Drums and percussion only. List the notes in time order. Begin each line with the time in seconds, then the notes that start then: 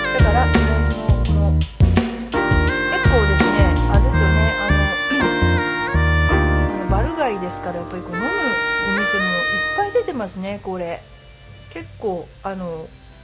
0.03 shaker
0.19 kick, snare, closed hi-hat, shaker
0.38 shaker
0.54 finger snap, snare, closed hi-hat, shaker
0.74 shaker
0.90 open hi-hat, shaker
1.09 kick, closed hi-hat, shaker
1.25 closed hi-hat, shaker
1.47 shaker
1.61 closed hi-hat, shaker
1.80 kick, snare, shaker
1.96 finger snap, snare, closed hi-hat, shaker
2.18 shaker
2.32 closed hi-hat
2.51 kick, closed hi-hat, shaker
2.67 closed hi-hat, shaker
2.89 shaker
3.04 kick, snare, closed hi-hat, shaker
3.25 shaker
3.39 finger snap, snare, closed hi-hat, shaker
3.59 kick, shaker
3.76 open hi-hat, shaker
3.94 kick, closed hi-hat, shaker